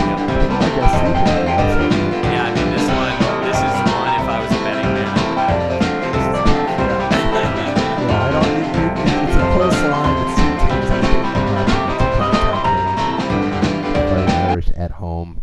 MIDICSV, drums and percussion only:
0, 0, Header, 1, 2, 480
1, 0, Start_track
1, 0, Tempo, 325556
1, 414, Time_signature, 4, 2, 24, 8
1, 21447, End_track
2, 0, Start_track
2, 0, Title_t, "Drums"
2, 238, Note_on_c, 9, 38, 37
2, 385, Note_off_c, 9, 38, 0
2, 412, Note_on_c, 9, 38, 38
2, 417, Note_on_c, 9, 36, 114
2, 559, Note_off_c, 9, 38, 0
2, 564, Note_off_c, 9, 36, 0
2, 570, Note_on_c, 9, 38, 34
2, 718, Note_off_c, 9, 38, 0
2, 723, Note_on_c, 9, 38, 35
2, 870, Note_off_c, 9, 38, 0
2, 892, Note_on_c, 9, 38, 107
2, 892, Note_on_c, 9, 44, 92
2, 895, Note_on_c, 9, 36, 88
2, 1040, Note_off_c, 9, 38, 0
2, 1040, Note_off_c, 9, 44, 0
2, 1043, Note_off_c, 9, 36, 0
2, 1200, Note_on_c, 9, 38, 36
2, 1347, Note_off_c, 9, 38, 0
2, 1370, Note_on_c, 9, 38, 37
2, 1373, Note_on_c, 9, 36, 122
2, 1518, Note_off_c, 9, 38, 0
2, 1521, Note_off_c, 9, 36, 0
2, 1530, Note_on_c, 9, 38, 34
2, 1678, Note_off_c, 9, 38, 0
2, 1680, Note_on_c, 9, 38, 35
2, 1827, Note_off_c, 9, 38, 0
2, 1852, Note_on_c, 9, 38, 122
2, 1852, Note_on_c, 9, 44, 87
2, 1853, Note_on_c, 9, 36, 95
2, 1999, Note_off_c, 9, 38, 0
2, 1999, Note_off_c, 9, 44, 0
2, 2001, Note_off_c, 9, 36, 0
2, 2159, Note_on_c, 9, 38, 34
2, 2307, Note_off_c, 9, 38, 0
2, 2325, Note_on_c, 9, 38, 36
2, 2331, Note_on_c, 9, 36, 116
2, 2472, Note_off_c, 9, 38, 0
2, 2479, Note_off_c, 9, 36, 0
2, 2482, Note_on_c, 9, 38, 35
2, 2629, Note_off_c, 9, 38, 0
2, 2638, Note_on_c, 9, 38, 34
2, 2785, Note_off_c, 9, 38, 0
2, 2809, Note_on_c, 9, 38, 111
2, 2809, Note_on_c, 9, 44, 88
2, 2811, Note_on_c, 9, 36, 86
2, 2956, Note_off_c, 9, 38, 0
2, 2956, Note_off_c, 9, 44, 0
2, 2959, Note_off_c, 9, 36, 0
2, 3113, Note_on_c, 9, 38, 35
2, 3260, Note_off_c, 9, 38, 0
2, 3290, Note_on_c, 9, 36, 120
2, 3290, Note_on_c, 9, 38, 35
2, 3437, Note_off_c, 9, 36, 0
2, 3437, Note_off_c, 9, 38, 0
2, 3443, Note_on_c, 9, 38, 37
2, 3591, Note_off_c, 9, 38, 0
2, 3596, Note_on_c, 9, 38, 36
2, 3744, Note_off_c, 9, 38, 0
2, 3764, Note_on_c, 9, 38, 69
2, 3764, Note_on_c, 9, 44, 91
2, 3768, Note_on_c, 9, 36, 98
2, 3911, Note_off_c, 9, 38, 0
2, 3911, Note_off_c, 9, 44, 0
2, 3915, Note_off_c, 9, 36, 0
2, 4074, Note_on_c, 9, 38, 90
2, 4222, Note_off_c, 9, 38, 0
2, 4250, Note_on_c, 9, 36, 111
2, 4250, Note_on_c, 9, 38, 33
2, 4250, Note_on_c, 9, 49, 100
2, 4397, Note_off_c, 9, 36, 0
2, 4397, Note_off_c, 9, 38, 0
2, 4397, Note_off_c, 9, 49, 0
2, 4401, Note_on_c, 9, 38, 31
2, 4548, Note_off_c, 9, 38, 0
2, 4553, Note_on_c, 9, 38, 37
2, 4701, Note_off_c, 9, 38, 0
2, 4722, Note_on_c, 9, 38, 108
2, 4722, Note_on_c, 9, 44, 81
2, 4726, Note_on_c, 9, 36, 88
2, 4869, Note_off_c, 9, 38, 0
2, 4869, Note_off_c, 9, 44, 0
2, 4873, Note_off_c, 9, 36, 0
2, 5030, Note_on_c, 9, 38, 34
2, 5177, Note_off_c, 9, 38, 0
2, 5205, Note_on_c, 9, 38, 35
2, 5206, Note_on_c, 9, 36, 113
2, 5353, Note_off_c, 9, 38, 0
2, 5354, Note_off_c, 9, 36, 0
2, 5362, Note_on_c, 9, 38, 33
2, 5510, Note_off_c, 9, 38, 0
2, 5510, Note_on_c, 9, 38, 36
2, 5658, Note_off_c, 9, 38, 0
2, 5684, Note_on_c, 9, 38, 121
2, 5684, Note_on_c, 9, 44, 98
2, 5685, Note_on_c, 9, 36, 93
2, 5832, Note_off_c, 9, 38, 0
2, 5832, Note_off_c, 9, 44, 0
2, 5833, Note_off_c, 9, 36, 0
2, 5992, Note_on_c, 9, 38, 34
2, 6139, Note_off_c, 9, 38, 0
2, 6160, Note_on_c, 9, 38, 33
2, 6164, Note_on_c, 9, 36, 107
2, 6307, Note_off_c, 9, 38, 0
2, 6311, Note_off_c, 9, 36, 0
2, 6311, Note_on_c, 9, 38, 36
2, 6459, Note_off_c, 9, 38, 0
2, 6472, Note_on_c, 9, 38, 34
2, 6619, Note_off_c, 9, 38, 0
2, 6644, Note_on_c, 9, 38, 105
2, 6644, Note_on_c, 9, 44, 76
2, 6646, Note_on_c, 9, 36, 78
2, 6792, Note_off_c, 9, 38, 0
2, 6792, Note_off_c, 9, 44, 0
2, 6794, Note_off_c, 9, 36, 0
2, 6952, Note_on_c, 9, 38, 34
2, 7099, Note_off_c, 9, 38, 0
2, 7127, Note_on_c, 9, 36, 111
2, 7127, Note_on_c, 9, 38, 36
2, 7274, Note_off_c, 9, 36, 0
2, 7274, Note_off_c, 9, 38, 0
2, 7283, Note_on_c, 9, 38, 34
2, 7430, Note_off_c, 9, 38, 0
2, 7435, Note_on_c, 9, 38, 33
2, 7582, Note_off_c, 9, 38, 0
2, 7607, Note_on_c, 9, 36, 92
2, 7607, Note_on_c, 9, 38, 123
2, 7607, Note_on_c, 9, 44, 88
2, 7754, Note_off_c, 9, 36, 0
2, 7754, Note_off_c, 9, 38, 0
2, 7754, Note_off_c, 9, 44, 0
2, 7911, Note_on_c, 9, 38, 32
2, 8059, Note_off_c, 9, 38, 0
2, 8084, Note_on_c, 9, 38, 35
2, 8086, Note_on_c, 9, 36, 115
2, 8232, Note_off_c, 9, 38, 0
2, 8233, Note_off_c, 9, 36, 0
2, 8235, Note_on_c, 9, 38, 34
2, 8383, Note_off_c, 9, 38, 0
2, 8385, Note_on_c, 9, 38, 33
2, 8533, Note_off_c, 9, 38, 0
2, 8560, Note_on_c, 9, 38, 109
2, 8560, Note_on_c, 9, 44, 88
2, 8563, Note_on_c, 9, 36, 81
2, 8707, Note_off_c, 9, 38, 0
2, 8707, Note_off_c, 9, 44, 0
2, 8711, Note_off_c, 9, 36, 0
2, 8864, Note_on_c, 9, 38, 34
2, 9012, Note_off_c, 9, 38, 0
2, 9034, Note_on_c, 9, 38, 35
2, 9041, Note_on_c, 9, 36, 117
2, 9181, Note_off_c, 9, 38, 0
2, 9188, Note_off_c, 9, 36, 0
2, 9344, Note_on_c, 9, 38, 35
2, 9492, Note_off_c, 9, 38, 0
2, 9515, Note_on_c, 9, 38, 117
2, 9515, Note_on_c, 9, 44, 92
2, 9520, Note_on_c, 9, 36, 97
2, 9663, Note_off_c, 9, 38, 0
2, 9663, Note_off_c, 9, 44, 0
2, 9667, Note_off_c, 9, 36, 0
2, 9823, Note_on_c, 9, 38, 34
2, 9971, Note_off_c, 9, 38, 0
2, 9993, Note_on_c, 9, 38, 33
2, 10000, Note_on_c, 9, 36, 109
2, 10140, Note_off_c, 9, 38, 0
2, 10147, Note_off_c, 9, 36, 0
2, 10147, Note_on_c, 9, 38, 35
2, 10294, Note_off_c, 9, 38, 0
2, 10301, Note_on_c, 9, 38, 34
2, 10448, Note_off_c, 9, 38, 0
2, 10476, Note_on_c, 9, 38, 103
2, 10476, Note_on_c, 9, 44, 79
2, 10479, Note_on_c, 9, 36, 83
2, 10623, Note_off_c, 9, 38, 0
2, 10623, Note_off_c, 9, 44, 0
2, 10626, Note_off_c, 9, 36, 0
2, 10786, Note_on_c, 9, 38, 37
2, 10933, Note_off_c, 9, 38, 0
2, 10958, Note_on_c, 9, 38, 37
2, 10959, Note_on_c, 9, 36, 116
2, 11106, Note_off_c, 9, 38, 0
2, 11107, Note_off_c, 9, 36, 0
2, 11114, Note_on_c, 9, 38, 35
2, 11261, Note_off_c, 9, 38, 0
2, 11273, Note_on_c, 9, 38, 35
2, 11420, Note_off_c, 9, 38, 0
2, 11441, Note_on_c, 9, 36, 94
2, 11443, Note_on_c, 9, 38, 115
2, 11443, Note_on_c, 9, 44, 86
2, 11589, Note_off_c, 9, 36, 0
2, 11590, Note_off_c, 9, 38, 0
2, 11590, Note_off_c, 9, 44, 0
2, 11746, Note_on_c, 9, 38, 36
2, 11893, Note_off_c, 9, 38, 0
2, 11921, Note_on_c, 9, 36, 107
2, 11921, Note_on_c, 9, 38, 32
2, 12068, Note_off_c, 9, 36, 0
2, 12068, Note_off_c, 9, 38, 0
2, 12074, Note_on_c, 9, 38, 35
2, 12222, Note_off_c, 9, 38, 0
2, 12233, Note_on_c, 9, 38, 36
2, 12380, Note_off_c, 9, 38, 0
2, 12405, Note_on_c, 9, 36, 86
2, 12409, Note_on_c, 9, 38, 102
2, 12409, Note_on_c, 9, 44, 79
2, 12552, Note_off_c, 9, 36, 0
2, 12556, Note_off_c, 9, 38, 0
2, 12556, Note_off_c, 9, 44, 0
2, 12715, Note_on_c, 9, 38, 36
2, 12863, Note_off_c, 9, 38, 0
2, 12884, Note_on_c, 9, 36, 116
2, 12885, Note_on_c, 9, 38, 34
2, 13032, Note_off_c, 9, 36, 0
2, 13033, Note_off_c, 9, 38, 0
2, 13192, Note_on_c, 9, 38, 35
2, 13339, Note_off_c, 9, 38, 0
2, 13364, Note_on_c, 9, 38, 115
2, 13364, Note_on_c, 9, 44, 85
2, 13365, Note_on_c, 9, 36, 97
2, 13512, Note_off_c, 9, 36, 0
2, 13512, Note_off_c, 9, 38, 0
2, 13512, Note_off_c, 9, 44, 0
2, 13677, Note_on_c, 9, 38, 35
2, 13825, Note_off_c, 9, 38, 0
2, 13847, Note_on_c, 9, 36, 109
2, 13851, Note_on_c, 9, 38, 31
2, 13994, Note_off_c, 9, 36, 0
2, 13998, Note_off_c, 9, 38, 0
2, 14000, Note_on_c, 9, 38, 34
2, 14148, Note_off_c, 9, 38, 0
2, 14151, Note_on_c, 9, 38, 34
2, 14298, Note_off_c, 9, 38, 0
2, 14323, Note_on_c, 9, 38, 102
2, 14323, Note_on_c, 9, 44, 86
2, 14325, Note_on_c, 9, 36, 83
2, 14470, Note_off_c, 9, 38, 0
2, 14470, Note_off_c, 9, 44, 0
2, 14473, Note_off_c, 9, 36, 0
2, 14635, Note_on_c, 9, 38, 33
2, 14783, Note_off_c, 9, 38, 0
2, 14806, Note_on_c, 9, 38, 35
2, 14807, Note_on_c, 9, 36, 105
2, 14953, Note_off_c, 9, 38, 0
2, 14954, Note_off_c, 9, 36, 0
2, 14967, Note_on_c, 9, 38, 35
2, 15115, Note_off_c, 9, 38, 0
2, 15121, Note_on_c, 9, 38, 36
2, 15268, Note_off_c, 9, 38, 0
2, 15288, Note_on_c, 9, 36, 86
2, 15291, Note_on_c, 9, 38, 110
2, 15291, Note_on_c, 9, 44, 84
2, 15435, Note_off_c, 9, 36, 0
2, 15438, Note_off_c, 9, 38, 0
2, 15438, Note_off_c, 9, 44, 0
2, 15599, Note_on_c, 9, 38, 36
2, 15746, Note_off_c, 9, 38, 0
2, 15771, Note_on_c, 9, 36, 114
2, 15772, Note_on_c, 9, 38, 36
2, 15918, Note_off_c, 9, 36, 0
2, 15919, Note_off_c, 9, 38, 0
2, 15931, Note_on_c, 9, 38, 36
2, 16078, Note_off_c, 9, 38, 0
2, 16082, Note_on_c, 9, 38, 33
2, 16230, Note_off_c, 9, 38, 0
2, 16251, Note_on_c, 9, 36, 84
2, 16254, Note_on_c, 9, 38, 98
2, 16254, Note_on_c, 9, 44, 79
2, 16399, Note_off_c, 9, 36, 0
2, 16402, Note_off_c, 9, 38, 0
2, 16402, Note_off_c, 9, 44, 0
2, 16565, Note_on_c, 9, 38, 31
2, 16713, Note_off_c, 9, 38, 0
2, 16731, Note_on_c, 9, 36, 114
2, 16732, Note_on_c, 9, 38, 38
2, 16879, Note_off_c, 9, 36, 0
2, 16879, Note_off_c, 9, 38, 0
2, 16887, Note_on_c, 9, 38, 34
2, 17034, Note_off_c, 9, 38, 0
2, 17044, Note_on_c, 9, 38, 37
2, 17192, Note_off_c, 9, 38, 0
2, 17211, Note_on_c, 9, 36, 92
2, 17213, Note_on_c, 9, 38, 111
2, 17213, Note_on_c, 9, 44, 94
2, 17358, Note_off_c, 9, 36, 0
2, 17360, Note_off_c, 9, 38, 0
2, 17360, Note_off_c, 9, 44, 0
2, 17518, Note_on_c, 9, 38, 36
2, 17666, Note_off_c, 9, 38, 0
2, 17687, Note_on_c, 9, 38, 36
2, 17690, Note_on_c, 9, 36, 118
2, 17835, Note_off_c, 9, 38, 0
2, 17838, Note_off_c, 9, 36, 0
2, 17848, Note_on_c, 9, 38, 35
2, 17996, Note_off_c, 9, 38, 0
2, 18002, Note_on_c, 9, 38, 36
2, 18150, Note_off_c, 9, 38, 0
2, 18172, Note_on_c, 9, 36, 80
2, 18174, Note_on_c, 9, 38, 112
2, 18174, Note_on_c, 9, 44, 79
2, 18319, Note_off_c, 9, 36, 0
2, 18322, Note_off_c, 9, 38, 0
2, 18322, Note_off_c, 9, 44, 0
2, 18484, Note_on_c, 9, 38, 32
2, 18631, Note_off_c, 9, 38, 0
2, 18652, Note_on_c, 9, 36, 116
2, 18654, Note_on_c, 9, 38, 36
2, 18799, Note_off_c, 9, 36, 0
2, 18801, Note_off_c, 9, 38, 0
2, 18807, Note_on_c, 9, 38, 33
2, 18955, Note_off_c, 9, 38, 0
2, 18959, Note_on_c, 9, 38, 36
2, 19107, Note_off_c, 9, 38, 0
2, 19129, Note_on_c, 9, 36, 92
2, 19131, Note_on_c, 9, 38, 66
2, 19131, Note_on_c, 9, 44, 87
2, 19276, Note_off_c, 9, 36, 0
2, 19279, Note_off_c, 9, 38, 0
2, 19279, Note_off_c, 9, 44, 0
2, 19437, Note_on_c, 9, 38, 90
2, 19585, Note_off_c, 9, 38, 0
2, 19609, Note_on_c, 9, 36, 116
2, 19612, Note_on_c, 9, 38, 35
2, 19756, Note_off_c, 9, 36, 0
2, 19760, Note_off_c, 9, 38, 0
2, 19763, Note_on_c, 9, 38, 37
2, 19911, Note_off_c, 9, 38, 0
2, 19915, Note_on_c, 9, 38, 36
2, 20063, Note_off_c, 9, 38, 0
2, 20088, Note_on_c, 9, 36, 80
2, 20089, Note_on_c, 9, 38, 106
2, 20089, Note_on_c, 9, 44, 76
2, 20236, Note_off_c, 9, 36, 0
2, 20237, Note_off_c, 9, 38, 0
2, 20237, Note_off_c, 9, 44, 0
2, 20400, Note_on_c, 9, 38, 32
2, 20548, Note_off_c, 9, 38, 0
2, 20569, Note_on_c, 9, 36, 112
2, 20569, Note_on_c, 9, 38, 35
2, 20717, Note_off_c, 9, 36, 0
2, 20717, Note_off_c, 9, 38, 0
2, 20726, Note_on_c, 9, 38, 35
2, 20873, Note_off_c, 9, 38, 0
2, 20878, Note_on_c, 9, 38, 36
2, 21026, Note_off_c, 9, 38, 0
2, 21049, Note_on_c, 9, 38, 112
2, 21049, Note_on_c, 9, 44, 91
2, 21050, Note_on_c, 9, 36, 92
2, 21196, Note_off_c, 9, 38, 0
2, 21196, Note_off_c, 9, 44, 0
2, 21198, Note_off_c, 9, 36, 0
2, 21359, Note_on_c, 9, 38, 36
2, 21447, Note_off_c, 9, 38, 0
2, 21447, End_track
0, 0, End_of_file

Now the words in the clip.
Yep. I think I like SC here in the upset. Yeah, I mean this one. This is one. If I was a betting man, I would not even come close It's to tough, yeah. yeah, I don't. You, you, it, it's a close line. It's two teams. Anything can happen. It's a primetime game. It, fighting Irish at home.